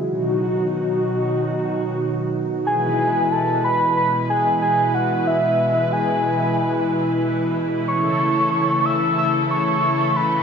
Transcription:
<<
  \new Staff \with { instrumentName = "Soft synth lead" } { \time 4/4 \key e \major \tempo 4 = 92 fis'2. r4 | gis''4 a''8 b''8 b''8 gis''8 gis''8 fis''8 | e''4 gis''4. r4. | cis'''4. e'''8 e'''8 cis'''4 b''8 | }
  \new Staff \with { instrumentName = "Analog synth pad" } { \clef bass \time 4/4 \key e \major << { <b, fis fis'>1 | <b, gis b'>1~ | <b, gis b'>1 | <cis a a'>1 | } \\ { <dis dis'>1 | <e e'>1~ | <e e'>1~ | <e e'>1 | } >> }
>>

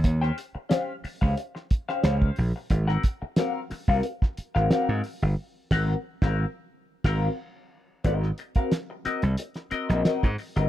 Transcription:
<<
  \new Staff \with { instrumentName = "Clean electric guitar" } { \time 4/4 \key aes \major \tempo 4 = 90 r16 <des' g' c'' g''>16 r8 <des' g' c'' f''>16 r8 <des' g' c'' f''>16 r8. <des' g' c'' f''>16 <des' g' c'' f''>8 r8 | r16 <c' ges' bes' ges''>16 r8 <c' ges' bes' f''>16 r8 <c' ges' bes' f''>16 r8. <c' ges' bes' f''>16 <c' ges' bes' f''>8 r8 | r8 <c' ges' bes' ges''>8 r16 <c' ges' bes' f''>8 r8. <c' ges' bes' f''>8 r4 | <c' ges' bes' ees''>16 r8 <c' ges' bes' f''>16 r8 <c' ges' bes' ees''>16 r8. <c' ges' bes' ees''>16 <c' ges' bes' ees''>16 <c' ges' bes' ees''>16 r8 <c' ges' bes' ees''>16 | }
  \new Staff \with { instrumentName = "Slap bass" } { \clef bass \time 4/4 \key aes \major ees,8 r4 r16 des,16 r4 des,8 bes,,16 r16 | aes,,8 r4 r16 c,16 r8. aes,,16 r16 aes,16 r16 g,,16 | r8 aes,,8 r16 aes,,8 r8. aes,,8 r4 | aes,,8 r4 r16 c,16 r8. bes,,16 r16 aes,16 r16 g,,16 | }
  \new DrumStaff \with { instrumentName = "Drums" } \drummode { \time 4/4 <hh bd>16 sn16 hh8 <hh sn>8 hho16 bd16 hh16 sn16 <hh bd>16 sn16 <hh sn>16 bd16 hho8 | <hh bd>16 sn16 <hh bd>8 <hh sn>8 <hho sn>16 bd16 hh16 <bd sn>16 hh16 sn16 <hh sn>8 hho8 | r8 <cymc bd sn>8 r16 <bd sn>8. r8 <cymc bd sn>8 r4 | <hh bd>16 sn16 hh16 <hh bd>16 <hh sn>8 <hh sn>16 hh16 hh16 <hh sn>16 hh16 <hh sn>16 <hh sn>16 <hh bd>16 hho16 hh16 | }
>>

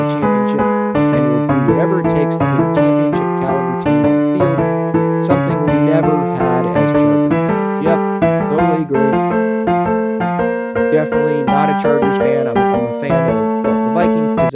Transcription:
\new Staff \with { instrumentName = "Grand piano" } { \time 4/4 \key a \phrygian \tempo 4 = 165 <d d' d''>8 <gis gis' b'>4 <gis gis' b'>4 <d d' d''>8 <d d' d''>4 | <cis cis' cis''>8 <e e' a'>4 <e e' a'>4 <cis cis' cis''>8 <e e' a'>8 <d d' d''>8~ | <d d' d''>8 <f f' g'>4 <f f' g'>4 <d d' d''>8 <d d' d''>4 | <cis cis' cis''>8 <e e' a'>4 <e e' a'>4 <cis cis' cis''>8 <e e' a'>8 <d d' d''>8~ |
<d d' d''>8 <f f' a'>4 <f f' a'>4 <d d' d''>8 <d d' d''>4 | <e e' e''>8 <g g' a'>4 <g g' a'>4 <e e' e''>8 <g g' a'>8 <f f' f''>8 | r8 <a a' c''>8 <f f' f''>8 <a a' c''>4 <f f' f''>8 <a a' c''>4 | <f f' f''>8 <bes bes' c''>4 <bes bes' c''>4 <bes bes' c''>4 <g g' g''>8~ |
<g g' g''>8 <bes bes' d''>8 <g g' g''>8 <bes bes' d''>4 <g g' g''>8 <bes bes' d''>4 | <e e' e''>8 <a a' cis''>4 <a a' cis''>4 <a a' cis''>4 <e e' e''>8 | }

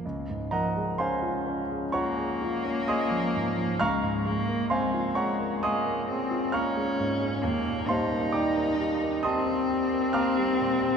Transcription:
<<
  \new Staff \with { instrumentName = "Grand piano" } { \time 4/4 \key bes \phrygian \tempo 4 = 66 r8 <bes' ees'' ges'' bes''>8 <c'' f'' aes'' c'''>4 <des'' ges'' bes'' des'''>4 <ees'' aes'' c''' ees'''>4 | <f'' bes'' des''' f'''>4 <c'' f'' aes'' c'''>8 <des'' ges'' bes'' des'''>8 <ees'' aes'' c''' ees'''>4 <f'' bes'' des''' f'''>4 | r8 <c'' f'' a'' c'''>8 <d'' g'' bes'' d'''>4 <ees'' a'' c''' ees'''>4 <f'' bes'' d''' f'''>4 | }
  \new Staff \with { instrumentName = "Grand piano" } { \time 4/4 \key bes \phrygian des,16 aes,16 f16 aes16 des'16 f'16 des'16 aes'16 f'16 aes'16 f'16 des'16 aes16 f16 aes,16 f16 | des,16 aes,16 aes16 bes16 c'16 f'16 aes'16 bes'16 aes'16 bes'16 aes'16 f'16 bes16 aes16 aes,16 aes16 | ees,16 bes,16 g16 bes16 ees'16 bes'16 g'16 bes'16 g'16 bes'16 g'16 bes'16 bes16 g16 bes,16 g16 | }
  \new Staff \with { instrumentName = "Cello" } { \time 4/4 \key bes \phrygian r2 bes2 | aes8 bes8 aes4 bes8 c'8 des'4 | bes8 ees'4. c'2 | }
>>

